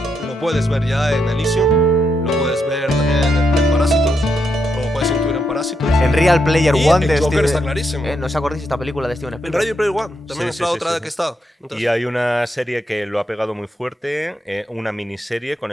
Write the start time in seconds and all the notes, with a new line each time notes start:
Already playing: F4
0.05 C#5
0.15 D5
0.23 A3
0.52 A1 A3
1.12 G4 A4 C#5
1.44 A4
1.71 E2 E3
2.28 G4 A4 C#5
2.88 D2 D3 D5
3.23 F5
3.53 D4 E4 F4 D5
3.91 E5
4.07 D5
4.17 D5
4.23 A1 A3 D5
4.36 D5
4.45 D5
4.54 D5
4.64 D5
4.74 D5
4.83 D5
4.95 D5
5.01 D4 E4 F4 D5
5.15 D5
5.80 D3 A3
5.86 D2 F4 D5
5.91 E5 A5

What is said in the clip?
lo puedes ver ya en Elysium, lo puedes ver también en Parásitos, o lo puedes intuir en Parásitos. En Real Player Y One en de Joker Steve- está clarísimo. ¿Eh? ¿No os acordáis de esta película de Steven En Spielberg? Ready Player One, también Sí, es sí, la sí, otra sí, que sí. está. Entonces, Y hay una serie que lo ha pegado muy fuerte, eh, una miniserie con